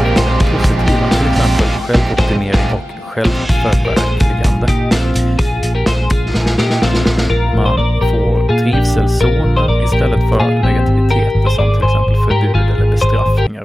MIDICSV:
0, 0, Header, 1, 6, 480
1, 0, Start_track
1, 0, Tempo, 476190
1, 1602, Time_signature, 4, 2, 24, 8
1, 13576, End_track
2, 0, Start_track
2, 0, Title_t, "String section"
2, 0, Program_c, 0, 48
2, 0, Note_on_c, 0, 77, 75
2, 0, Note_on_c, 0, 79, 77
2, 3477, Note_off_c, 0, 77, 0
2, 3480, Note_off_c, 0, 79, 0
2, 13576, End_track
3, 0, Start_track
3, 0, Title_t, "Clean electric guitar"
3, 0, Program_c, 1, 27
3, 45, Note_on_c, 1, 70, 83
3, 55, Note_on_c, 1, 67, 57
3, 166, Note_off_c, 1, 70, 0
3, 171, Note_off_c, 1, 67, 0
3, 171, Note_on_c, 1, 72, 83
3, 178, Note_on_c, 1, 68, 68
3, 394, Note_off_c, 1, 68, 0
3, 406, Note_on_c, 1, 68, 76
3, 408, Note_off_c, 1, 72, 0
3, 415, Note_on_c, 1, 65, 57
3, 855, Note_off_c, 1, 68, 0
3, 860, Note_off_c, 1, 65, 0
3, 886, Note_on_c, 1, 67, 86
3, 891, Note_on_c, 1, 63, 66
3, 1124, Note_off_c, 1, 63, 0
3, 1124, Note_off_c, 1, 67, 0
3, 1128, Note_on_c, 1, 65, 73
3, 1139, Note_on_c, 1, 60, 60
3, 1576, Note_off_c, 1, 65, 0
3, 1581, Note_off_c, 1, 60, 0
3, 1608, Note_on_c, 1, 68, 105
3, 1615, Note_on_c, 1, 65, 103
3, 1768, Note_off_c, 1, 68, 0
3, 1772, Note_off_c, 1, 65, 0
3, 2203, Note_on_c, 1, 72, 103
3, 2212, Note_on_c, 1, 68, 106
3, 2365, Note_off_c, 1, 72, 0
3, 2370, Note_off_c, 1, 68, 0
3, 2559, Note_on_c, 1, 68, 109
3, 2565, Note_on_c, 1, 65, 106
3, 2722, Note_off_c, 1, 68, 0
3, 2725, Note_off_c, 1, 65, 0
3, 3278, Note_on_c, 1, 65, 99
3, 3288, Note_on_c, 1, 60, 108
3, 3441, Note_off_c, 1, 65, 0
3, 3447, Note_off_c, 1, 60, 0
3, 3521, Note_on_c, 1, 68, 91
3, 3529, Note_on_c, 1, 65, 70
3, 3857, Note_off_c, 1, 68, 0
3, 3861, Note_off_c, 1, 65, 0
3, 3879, Note_on_c, 1, 70, 75
3, 3890, Note_on_c, 1, 67, 57
3, 3998, Note_off_c, 1, 70, 0
3, 3999, Note_on_c, 1, 72, 79
3, 4003, Note_off_c, 1, 67, 0
3, 4008, Note_on_c, 1, 68, 65
3, 4224, Note_off_c, 1, 68, 0
3, 4236, Note_on_c, 1, 68, 67
3, 4237, Note_off_c, 1, 72, 0
3, 4245, Note_on_c, 1, 65, 54
3, 4687, Note_off_c, 1, 68, 0
3, 4691, Note_off_c, 1, 65, 0
3, 4718, Note_on_c, 1, 67, 76
3, 4727, Note_on_c, 1, 63, 63
3, 4948, Note_off_c, 1, 63, 0
3, 4952, Note_on_c, 1, 65, 71
3, 4957, Note_off_c, 1, 67, 0
3, 4961, Note_on_c, 1, 60, 56
3, 5404, Note_off_c, 1, 65, 0
3, 5409, Note_off_c, 1, 60, 0
3, 5430, Note_on_c, 1, 68, 103
3, 5439, Note_on_c, 1, 65, 81
3, 5770, Note_off_c, 1, 68, 0
3, 5775, Note_off_c, 1, 65, 0
3, 5794, Note_on_c, 1, 70, 73
3, 5802, Note_on_c, 1, 67, 58
3, 5914, Note_off_c, 1, 70, 0
3, 5918, Note_off_c, 1, 67, 0
3, 5919, Note_on_c, 1, 72, 72
3, 5924, Note_on_c, 1, 68, 57
3, 6146, Note_off_c, 1, 68, 0
3, 6157, Note_off_c, 1, 72, 0
3, 6158, Note_on_c, 1, 68, 73
3, 6163, Note_on_c, 1, 65, 59
3, 6608, Note_off_c, 1, 68, 0
3, 6610, Note_off_c, 1, 65, 0
3, 6636, Note_on_c, 1, 67, 80
3, 6643, Note_on_c, 1, 63, 62
3, 6872, Note_off_c, 1, 63, 0
3, 6875, Note_off_c, 1, 67, 0
3, 6876, Note_on_c, 1, 65, 68
3, 6885, Note_on_c, 1, 60, 52
3, 7327, Note_off_c, 1, 65, 0
3, 7332, Note_off_c, 1, 60, 0
3, 7355, Note_on_c, 1, 70, 83
3, 7363, Note_on_c, 1, 65, 64
3, 7694, Note_off_c, 1, 70, 0
3, 7698, Note_off_c, 1, 65, 0
3, 7716, Note_on_c, 1, 72, 62
3, 7723, Note_on_c, 1, 68, 48
3, 7832, Note_off_c, 1, 72, 0
3, 7836, Note_on_c, 1, 74, 67
3, 7839, Note_off_c, 1, 68, 0
3, 7844, Note_on_c, 1, 70, 50
3, 8064, Note_off_c, 1, 70, 0
3, 8076, Note_off_c, 1, 74, 0
3, 8076, Note_on_c, 1, 70, 62
3, 8085, Note_on_c, 1, 67, 47
3, 8528, Note_off_c, 1, 70, 0
3, 8533, Note_off_c, 1, 67, 0
3, 8557, Note_on_c, 1, 68, 69
3, 8568, Note_on_c, 1, 65, 56
3, 8795, Note_off_c, 1, 65, 0
3, 8797, Note_off_c, 1, 68, 0
3, 8799, Note_on_c, 1, 67, 62
3, 8808, Note_on_c, 1, 62, 48
3, 9250, Note_off_c, 1, 67, 0
3, 9254, Note_off_c, 1, 62, 0
3, 9280, Note_on_c, 1, 70, 87
3, 9289, Note_on_c, 1, 65, 70
3, 9618, Note_off_c, 1, 70, 0
3, 9622, Note_off_c, 1, 65, 0
3, 9641, Note_on_c, 1, 72, 68
3, 9648, Note_on_c, 1, 68, 54
3, 9756, Note_off_c, 1, 72, 0
3, 9760, Note_on_c, 1, 74, 62
3, 9762, Note_off_c, 1, 68, 0
3, 9766, Note_on_c, 1, 70, 54
3, 9988, Note_off_c, 1, 70, 0
3, 9999, Note_off_c, 1, 74, 0
3, 10000, Note_on_c, 1, 70, 68
3, 10009, Note_on_c, 1, 67, 54
3, 10451, Note_off_c, 1, 70, 0
3, 10456, Note_off_c, 1, 67, 0
3, 10479, Note_on_c, 1, 68, 74
3, 10486, Note_on_c, 1, 65, 61
3, 10714, Note_off_c, 1, 65, 0
3, 10718, Note_on_c, 1, 67, 69
3, 10719, Note_off_c, 1, 68, 0
3, 10723, Note_on_c, 1, 60, 53
3, 11170, Note_off_c, 1, 67, 0
3, 11173, Note_off_c, 1, 60, 0
3, 11194, Note_on_c, 1, 70, 88
3, 11201, Note_on_c, 1, 67, 72
3, 11536, Note_off_c, 1, 70, 0
3, 11539, Note_off_c, 1, 67, 0
3, 11556, Note_on_c, 1, 72, 70
3, 11565, Note_on_c, 1, 68, 50
3, 11673, Note_off_c, 1, 68, 0
3, 11674, Note_off_c, 1, 72, 0
3, 11678, Note_on_c, 1, 74, 72
3, 11685, Note_on_c, 1, 68, 53
3, 11914, Note_off_c, 1, 68, 0
3, 11914, Note_off_c, 1, 74, 0
3, 11918, Note_on_c, 1, 72, 61
3, 11926, Note_on_c, 1, 68, 50
3, 12371, Note_off_c, 1, 72, 0
3, 12375, Note_off_c, 1, 68, 0
3, 12400, Note_on_c, 1, 70, 66
3, 12408, Note_on_c, 1, 67, 56
3, 12636, Note_off_c, 1, 70, 0
3, 12640, Note_on_c, 1, 68, 61
3, 12645, Note_off_c, 1, 67, 0
3, 12649, Note_on_c, 1, 65, 48
3, 13092, Note_off_c, 1, 68, 0
3, 13097, Note_off_c, 1, 65, 0
3, 13118, Note_on_c, 1, 72, 94
3, 13126, Note_on_c, 1, 68, 73
3, 13459, Note_off_c, 1, 72, 0
3, 13463, Note_off_c, 1, 68, 0
3, 13482, Note_on_c, 1, 70, 68
3, 13487, Note_on_c, 1, 67, 54
3, 13576, Note_off_c, 1, 67, 0
3, 13576, Note_off_c, 1, 70, 0
3, 13576, End_track
4, 0, Start_track
4, 0, Title_t, "Overdriven electric guitar"
4, 0, Program_c, 2, 29
4, 0, Note_on_c, 2, 46, 94
4, 0, Note_on_c, 2, 53, 99
4, 0, Note_on_c, 2, 56, 95
4, 0, Note_on_c, 2, 60, 98
4, 0, Note_on_c, 2, 67, 106
4, 269, Note_off_c, 2, 67, 0
4, 273, Note_on_c, 2, 67, 60
4, 281, Note_off_c, 2, 46, 0
4, 281, Note_off_c, 2, 60, 0
4, 285, Note_on_c, 2, 60, 59
4, 289, Note_off_c, 2, 56, 0
4, 294, Note_on_c, 2, 56, 52
4, 303, Note_off_c, 2, 53, 0
4, 388, Note_off_c, 2, 56, 0
4, 395, Note_on_c, 2, 53, 77
4, 396, Note_off_c, 2, 60, 0
4, 399, Note_off_c, 2, 67, 0
4, 400, Note_on_c, 2, 56, 71
4, 408, Note_on_c, 2, 60, 72
4, 412, Note_on_c, 2, 67, 77
4, 867, Note_off_c, 2, 53, 0
4, 872, Note_on_c, 2, 53, 73
4, 875, Note_off_c, 2, 56, 0
4, 879, Note_on_c, 2, 56, 80
4, 882, Note_off_c, 2, 60, 0
4, 886, Note_on_c, 2, 60, 75
4, 888, Note_off_c, 2, 67, 0
4, 892, Note_on_c, 2, 67, 74
4, 1104, Note_off_c, 2, 53, 0
4, 1113, Note_off_c, 2, 56, 0
4, 1116, Note_on_c, 2, 53, 64
4, 1117, Note_off_c, 2, 60, 0
4, 1122, Note_off_c, 2, 67, 0
4, 1125, Note_on_c, 2, 56, 72
4, 1129, Note_on_c, 2, 60, 81
4, 1134, Note_on_c, 2, 67, 73
4, 1345, Note_off_c, 2, 53, 0
4, 1355, Note_off_c, 2, 56, 0
4, 1358, Note_on_c, 2, 53, 65
4, 1362, Note_off_c, 2, 60, 0
4, 1365, Note_off_c, 2, 67, 0
4, 1367, Note_on_c, 2, 56, 67
4, 1374, Note_on_c, 2, 60, 75
4, 1377, Note_on_c, 2, 67, 75
4, 1586, Note_off_c, 2, 53, 0
4, 1589, Note_off_c, 2, 56, 0
4, 1594, Note_off_c, 2, 60, 0
4, 1594, Note_off_c, 2, 67, 0
4, 1598, Note_on_c, 2, 53, 101
4, 1601, Note_on_c, 2, 56, 105
4, 1606, Note_on_c, 2, 60, 97
4, 1606, Note_on_c, 2, 67, 97
4, 1762, Note_off_c, 2, 53, 0
4, 1764, Note_off_c, 2, 56, 0
4, 1767, Note_off_c, 2, 60, 0
4, 1767, Note_off_c, 2, 67, 0
4, 1955, Note_on_c, 2, 67, 101
4, 1962, Note_on_c, 2, 60, 94
4, 1970, Note_on_c, 2, 56, 89
4, 2120, Note_off_c, 2, 67, 0
4, 2124, Note_off_c, 2, 60, 0
4, 2129, Note_off_c, 2, 56, 0
4, 2192, Note_on_c, 2, 67, 91
4, 2202, Note_on_c, 2, 60, 104
4, 2211, Note_on_c, 2, 56, 99
4, 2358, Note_off_c, 2, 67, 0
4, 2364, Note_off_c, 2, 60, 0
4, 2369, Note_off_c, 2, 56, 0
4, 2551, Note_on_c, 2, 53, 104
4, 2557, Note_on_c, 2, 56, 103
4, 2564, Note_on_c, 2, 60, 110
4, 2567, Note_on_c, 2, 67, 103
4, 2717, Note_off_c, 2, 53, 0
4, 2721, Note_off_c, 2, 56, 0
4, 2725, Note_off_c, 2, 60, 0
4, 2726, Note_off_c, 2, 67, 0
4, 3272, Note_on_c, 2, 53, 90
4, 3277, Note_on_c, 2, 56, 95
4, 3283, Note_on_c, 2, 60, 92
4, 3288, Note_on_c, 2, 67, 102
4, 3437, Note_off_c, 2, 53, 0
4, 3440, Note_off_c, 2, 56, 0
4, 3444, Note_off_c, 2, 60, 0
4, 3447, Note_off_c, 2, 67, 0
4, 13576, End_track
5, 0, Start_track
5, 0, Title_t, "Fingered electric bass"
5, 0, Program_c, 3, 33
5, 0, Note_on_c, 3, 34, 96
5, 126, Note_off_c, 3, 34, 0
5, 170, Note_on_c, 3, 34, 101
5, 364, Note_off_c, 3, 34, 0
5, 409, Note_on_c, 3, 34, 107
5, 604, Note_off_c, 3, 34, 0
5, 646, Note_on_c, 3, 34, 120
5, 841, Note_off_c, 3, 34, 0
5, 884, Note_on_c, 3, 46, 101
5, 1080, Note_off_c, 3, 46, 0
5, 1123, Note_on_c, 3, 34, 103
5, 1319, Note_off_c, 3, 34, 0
5, 1366, Note_on_c, 3, 34, 101
5, 1561, Note_off_c, 3, 34, 0
5, 1605, Note_on_c, 3, 34, 103
5, 1766, Note_off_c, 3, 34, 0
5, 1962, Note_on_c, 3, 34, 103
5, 2124, Note_off_c, 3, 34, 0
5, 2203, Note_on_c, 3, 34, 105
5, 2365, Note_off_c, 3, 34, 0
5, 2561, Note_on_c, 3, 34, 105
5, 2723, Note_off_c, 3, 34, 0
5, 3279, Note_on_c, 3, 34, 105
5, 3441, Note_off_c, 3, 34, 0
5, 3520, Note_on_c, 3, 34, 100
5, 3715, Note_off_c, 3, 34, 0
5, 3757, Note_on_c, 3, 34, 89
5, 3953, Note_off_c, 3, 34, 0
5, 3998, Note_on_c, 3, 34, 94
5, 4194, Note_off_c, 3, 34, 0
5, 4242, Note_on_c, 3, 34, 101
5, 4436, Note_off_c, 3, 34, 0
5, 4478, Note_on_c, 3, 34, 102
5, 4673, Note_off_c, 3, 34, 0
5, 4716, Note_on_c, 3, 46, 95
5, 4912, Note_off_c, 3, 46, 0
5, 4952, Note_on_c, 3, 34, 93
5, 5150, Note_off_c, 3, 34, 0
5, 5188, Note_on_c, 3, 34, 92
5, 5388, Note_off_c, 3, 34, 0
5, 5433, Note_on_c, 3, 34, 100
5, 5631, Note_off_c, 3, 34, 0
5, 5669, Note_on_c, 3, 34, 93
5, 5868, Note_off_c, 3, 34, 0
5, 5915, Note_on_c, 3, 34, 104
5, 6112, Note_off_c, 3, 34, 0
5, 6157, Note_on_c, 3, 34, 95
5, 6353, Note_off_c, 3, 34, 0
5, 6394, Note_on_c, 3, 34, 88
5, 6591, Note_off_c, 3, 34, 0
5, 6634, Note_on_c, 3, 46, 90
5, 6831, Note_off_c, 3, 46, 0
5, 6874, Note_on_c, 3, 34, 95
5, 7071, Note_off_c, 3, 34, 0
5, 7114, Note_on_c, 3, 34, 83
5, 7311, Note_off_c, 3, 34, 0
5, 7353, Note_on_c, 3, 34, 89
5, 7551, Note_off_c, 3, 34, 0
5, 7592, Note_on_c, 3, 34, 79
5, 7790, Note_off_c, 3, 34, 0
5, 7831, Note_on_c, 3, 34, 87
5, 8030, Note_off_c, 3, 34, 0
5, 8074, Note_on_c, 3, 34, 83
5, 8272, Note_off_c, 3, 34, 0
5, 8316, Note_on_c, 3, 34, 90
5, 8513, Note_off_c, 3, 34, 0
5, 8556, Note_on_c, 3, 46, 80
5, 8753, Note_off_c, 3, 46, 0
5, 8794, Note_on_c, 3, 34, 88
5, 8992, Note_off_c, 3, 34, 0
5, 9035, Note_on_c, 3, 34, 81
5, 9233, Note_off_c, 3, 34, 0
5, 9276, Note_on_c, 3, 34, 86
5, 9474, Note_off_c, 3, 34, 0
5, 9513, Note_on_c, 3, 34, 77
5, 9712, Note_off_c, 3, 34, 0
5, 9754, Note_on_c, 3, 34, 79
5, 9953, Note_off_c, 3, 34, 0
5, 9994, Note_on_c, 3, 34, 80
5, 10193, Note_off_c, 3, 34, 0
5, 10238, Note_on_c, 3, 34, 87
5, 10435, Note_off_c, 3, 34, 0
5, 10476, Note_on_c, 3, 46, 86
5, 10674, Note_off_c, 3, 46, 0
5, 10712, Note_on_c, 3, 34, 99
5, 10912, Note_off_c, 3, 34, 0
5, 10956, Note_on_c, 3, 32, 87
5, 11352, Note_off_c, 3, 32, 0
5, 11435, Note_on_c, 3, 32, 82
5, 11634, Note_off_c, 3, 32, 0
5, 11676, Note_on_c, 3, 32, 85
5, 11875, Note_off_c, 3, 32, 0
5, 11920, Note_on_c, 3, 32, 84
5, 12117, Note_off_c, 3, 32, 0
5, 12159, Note_on_c, 3, 32, 84
5, 12357, Note_off_c, 3, 32, 0
5, 12399, Note_on_c, 3, 44, 84
5, 12597, Note_off_c, 3, 44, 0
5, 12640, Note_on_c, 3, 32, 90
5, 12838, Note_off_c, 3, 32, 0
5, 12880, Note_on_c, 3, 32, 87
5, 13078, Note_off_c, 3, 32, 0
5, 13123, Note_on_c, 3, 32, 89
5, 13320, Note_off_c, 3, 32, 0
5, 13362, Note_on_c, 3, 32, 84
5, 13559, Note_off_c, 3, 32, 0
5, 13576, End_track
6, 0, Start_track
6, 0, Title_t, "Drums"
6, 161, Note_on_c, 9, 38, 123
6, 166, Note_on_c, 9, 42, 92
6, 262, Note_off_c, 9, 38, 0
6, 267, Note_off_c, 9, 42, 0
6, 403, Note_on_c, 9, 42, 74
6, 408, Note_on_c, 9, 36, 91
6, 504, Note_off_c, 9, 42, 0
6, 509, Note_off_c, 9, 36, 0
6, 647, Note_on_c, 9, 36, 90
6, 648, Note_on_c, 9, 42, 98
6, 748, Note_off_c, 9, 36, 0
6, 749, Note_off_c, 9, 42, 0
6, 885, Note_on_c, 9, 36, 88
6, 886, Note_on_c, 9, 42, 72
6, 986, Note_off_c, 9, 36, 0
6, 987, Note_off_c, 9, 42, 0
6, 1121, Note_on_c, 9, 38, 127
6, 1127, Note_on_c, 9, 42, 116
6, 1222, Note_off_c, 9, 38, 0
6, 1228, Note_off_c, 9, 42, 0
6, 1370, Note_on_c, 9, 46, 71
6, 1470, Note_off_c, 9, 46, 0
6, 1603, Note_on_c, 9, 38, 106
6, 1604, Note_on_c, 9, 36, 108
6, 1606, Note_on_c, 9, 49, 81
6, 1703, Note_off_c, 9, 38, 0
6, 1705, Note_off_c, 9, 36, 0
6, 1706, Note_off_c, 9, 49, 0
6, 1958, Note_on_c, 9, 38, 106
6, 1962, Note_on_c, 9, 36, 100
6, 2059, Note_off_c, 9, 38, 0
6, 2063, Note_off_c, 9, 36, 0
6, 2200, Note_on_c, 9, 38, 115
6, 2202, Note_on_c, 9, 36, 122
6, 2300, Note_off_c, 9, 38, 0
6, 2303, Note_off_c, 9, 36, 0
6, 2557, Note_on_c, 9, 38, 111
6, 2561, Note_on_c, 9, 36, 109
6, 2658, Note_off_c, 9, 38, 0
6, 2662, Note_off_c, 9, 36, 0
6, 3274, Note_on_c, 9, 38, 101
6, 3277, Note_on_c, 9, 49, 90
6, 3279, Note_on_c, 9, 36, 109
6, 3375, Note_off_c, 9, 38, 0
6, 3378, Note_off_c, 9, 49, 0
6, 3380, Note_off_c, 9, 36, 0
6, 3519, Note_on_c, 9, 42, 89
6, 3520, Note_on_c, 9, 36, 103
6, 3620, Note_off_c, 9, 36, 0
6, 3620, Note_off_c, 9, 42, 0
6, 3754, Note_on_c, 9, 42, 64
6, 3757, Note_on_c, 9, 36, 83
6, 3855, Note_off_c, 9, 42, 0
6, 3857, Note_off_c, 9, 36, 0
6, 3996, Note_on_c, 9, 38, 108
6, 4001, Note_on_c, 9, 42, 91
6, 4097, Note_off_c, 9, 38, 0
6, 4102, Note_off_c, 9, 42, 0
6, 4235, Note_on_c, 9, 42, 66
6, 4241, Note_on_c, 9, 36, 88
6, 4336, Note_off_c, 9, 42, 0
6, 4341, Note_off_c, 9, 36, 0
6, 4479, Note_on_c, 9, 36, 82
6, 4479, Note_on_c, 9, 42, 89
6, 4579, Note_off_c, 9, 36, 0
6, 4580, Note_off_c, 9, 42, 0
6, 4716, Note_on_c, 9, 36, 87
6, 4716, Note_on_c, 9, 42, 70
6, 4816, Note_off_c, 9, 42, 0
6, 4817, Note_off_c, 9, 36, 0
6, 4950, Note_on_c, 9, 38, 115
6, 4956, Note_on_c, 9, 42, 103
6, 5050, Note_off_c, 9, 38, 0
6, 5057, Note_off_c, 9, 42, 0
6, 5197, Note_on_c, 9, 42, 65
6, 5298, Note_off_c, 9, 42, 0
6, 5431, Note_on_c, 9, 42, 84
6, 5433, Note_on_c, 9, 36, 100
6, 5532, Note_off_c, 9, 42, 0
6, 5534, Note_off_c, 9, 36, 0
6, 5673, Note_on_c, 9, 42, 59
6, 5774, Note_off_c, 9, 42, 0
6, 5909, Note_on_c, 9, 38, 107
6, 5914, Note_on_c, 9, 42, 77
6, 6009, Note_off_c, 9, 38, 0
6, 6015, Note_off_c, 9, 42, 0
6, 6148, Note_on_c, 9, 42, 63
6, 6156, Note_on_c, 9, 36, 83
6, 6249, Note_off_c, 9, 42, 0
6, 6257, Note_off_c, 9, 36, 0
6, 6392, Note_on_c, 9, 38, 52
6, 6493, Note_off_c, 9, 38, 0
6, 6511, Note_on_c, 9, 38, 53
6, 6612, Note_off_c, 9, 38, 0
6, 6631, Note_on_c, 9, 38, 66
6, 6732, Note_off_c, 9, 38, 0
6, 6753, Note_on_c, 9, 38, 57
6, 6854, Note_off_c, 9, 38, 0
6, 6873, Note_on_c, 9, 38, 78
6, 6974, Note_off_c, 9, 38, 0
6, 6994, Note_on_c, 9, 38, 62
6, 7095, Note_off_c, 9, 38, 0
6, 7112, Note_on_c, 9, 38, 96
6, 7212, Note_off_c, 9, 38, 0
6, 7232, Note_on_c, 9, 38, 80
6, 7333, Note_off_c, 9, 38, 0
6, 13576, End_track
0, 0, End_of_file